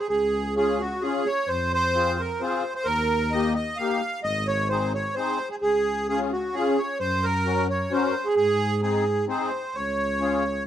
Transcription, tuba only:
0.09 C#2
1.49 F2
2.86 D#2
4.24 G#1
5.63 C#2
7.00 F#2
8.38 G#2
9.76 C#2

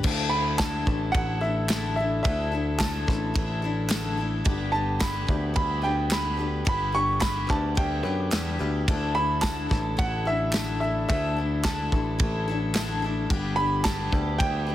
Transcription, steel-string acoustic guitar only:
0.03 D3 A3 D4 E4 A4
0.31 D4 E4 A4
0.59 D3 A3 D4 E4 A4
0.86 D4 E4 A4
1.13 A3 D4 E4 A4
1.41 D4 E4 A4
1.69 D3 A3 D4 E4 A4
1.97 D4 E4 A4
2.24 D3 A3 D4 E4 A4
2.52 D4 E4 A4
2.80 D3 A3 D4 E4 A4
3.07 D4 E4 A4
3.34 A3 D4 E4 A4
3.62 D4 E4 A4
3.90 D3 A3 D4 E4 A4
4.17 D4 E4 A4
4.45 G3 D4 G4 B4
4.72 D4 G4 B4
4.99 G3 D4 G4 B4
5.27 D4 G4 B4
5.54 G3 D4 G4 B4
5.82 D4 G4 B4
6.10 G3 D4 G4 B4
6.37 D4 G4 B4
6.65 G3 D4 G4 B4
6.92 D4 G4 B4
7.20 G3 D4 G4 B4
7.47 D4 G4 B4
7.75 G3 D4 G4 B4
8.03 D4 G4 B4
8.31 G3 D4 G4 B4
8.59 D4 G4 B4
8.88 D3 A3 D4 E4 A4
9.15 D4 E4 A4
9.42 D3 A3 D4 E4 A4
9.69 D4 E4 A4
9.97 A3 D4 E4 A4
10.25 D4 E4 A4
10.54 D3 A3 D4 E4 A4
10.81 D4 E4 A4
11.08 D3 A3 D4 E4 A4
11.37 D4 E4 A4
11.65 D3 A3 D4 E4 A4
11.92 D4 E4 A4
12.19 A3 D4 E4 A4
12.48 D4 E4 A4
12.74 D3 A3 D4 E4 A4
13.02 D4 E4 A4
13.30 G3 D4 G4 B4
13.57 D4 G4 B4
13.85 G3 D4 G4 B4
14.12 D4 G4 B4
14.39 G3 D4 G4 B4
14.67 D4 G4 B4

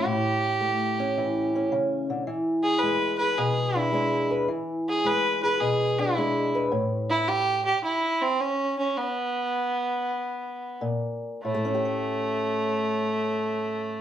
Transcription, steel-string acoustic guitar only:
Already playing: E3
0.05 A2
0.60 A3
0.99 C#4
1.17 E3
1.55 C#4
1.72 C#3
2.10 D3
2.27 E3
2.82 G#3
3.21 G#4
3.38 B2
3.76 D4
3.92 G#3 D4
4.31 B4
4.48 E3
5.04 G#3
5.43 G#4
5.61 B2
5.99 D4
6.17 G#3 D4
6.55 B4
6.72 A2
10.81 A#2
11.45 A2
11.54 A3
11.65 C#4
11.74 G4
11.85 C#5

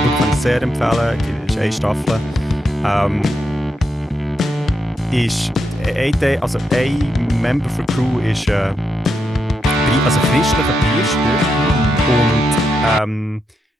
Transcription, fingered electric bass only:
Already playing: D2
0.33 D2
0.61 D2
0.90 D2
1.50 A2
1.78 D2
2.07 D2
2.36 D2
2.65 D2
2.94 D2
3.22 D2
3.81 D2
4.11 D2
4.39 D3
4.68 A1
4.98 A1
5.27 A1
5.56 A1
6.14 E2
6.44 A1
6.72 A1
7.01 A1
7.30 A1
7.59 A1
7.90 A1
8.47 A1
8.77 A1
9.06 A2
9.65 D2
9.94 D2
10.24 D2
10.82 A2
11.11 D2
11.42 D2
11.70 D2
11.99 D2
12.28 D2
12.57 D2

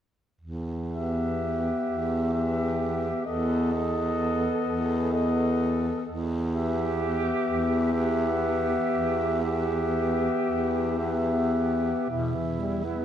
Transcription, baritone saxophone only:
0.41 E2
1.87 E2
3.26 E2
4.67 E2
6.07 E2
7.46 E2
8.92 E2
10.45 E2
12.10 E2

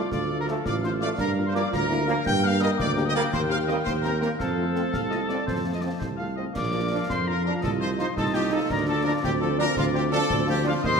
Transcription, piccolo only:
Already playing: D6
0.13 D6
0.40 A#5
0.50 A5
0.66 D6
0.84 C6
1.01 D6
1.20 A#5
1.46 C6
1.55 D6
1.73 A#5
2.26 G6
2.43 F6
2.61 D#6
2.78 D6
3.05 D#6
3.14 D6
3.33 C6
3.51 F6
3.69 D#6
3.86 C6
4.05 A#5
4.22 A#5
4.41 A5
6.56 D6
7.10 C6
7.28 A#5
7.46 A#5
7.65 A5
7.82 C6
8.00 C6
8.17 A5
8.34 G5
8.53 A5
8.71 A#5
8.90 A5
9.07 A#5
9.24 G5
9.43 A5
9.60 A#5
9.78 F5
9.95 G5
10.13 A5
10.49 G5
10.67 F5
10.85 C6

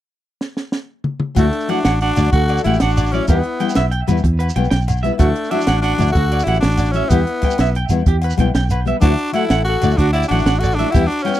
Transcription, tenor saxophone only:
1.38 A3
1.70 D4
2.01 D4
2.32 F#4
2.64 E4
2.81 D4
3.12 C#4
3.28 B3
5.19 A3
5.50 D4
5.81 D4
6.12 F#4
6.44 E4
6.60 D4
6.92 C#4
7.09 B3
9.01 D4
9.33 E4
9.64 F#4
9.97 D4
10.13 E4
10.28 D4
10.59 F#4
10.74 D4
10.90 E4
11.07 D4
11.23 C#4

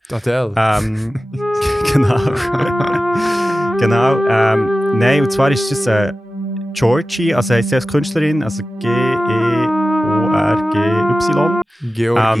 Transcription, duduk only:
1.34 G#4
2.07 G4
2.30 G4
2.41 F4
3.73 G4
8.81 F4
9.42 E4
9.61 D#4
10.75 E4
10.94 F4

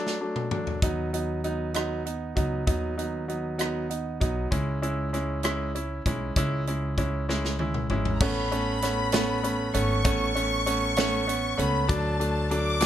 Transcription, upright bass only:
0.82 D#2
2.36 C#2
2.67 D#2
4.21 B1
4.52 C#2
6.06 B1
6.36 C#2
7.90 G#1
8.21 A1
9.75 G#1
10.05 A1
11.58 C#2
11.89 D2

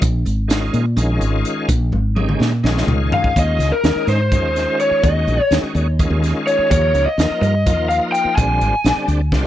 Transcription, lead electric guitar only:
3.14 F5
3.39 D#5
3.72 A#4
4.09 C5
4.80 C#5
5.04 D#5
6.47 C#5
6.71 C#5
7.06 D#5
7.42 D#5
7.89 F5
8.12 G5
8.36 G#5

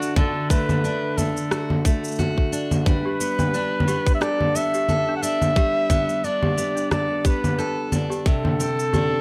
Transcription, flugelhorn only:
Already playing: F#4
0.16 A4
0.50 B4
1.17 A4
2.86 B4
4.14 E5
4.21 D5
4.56 E5
5.17 F#5
5.22 E5
6.25 D5
6.92 D5
7.27 B4
8.26 A4

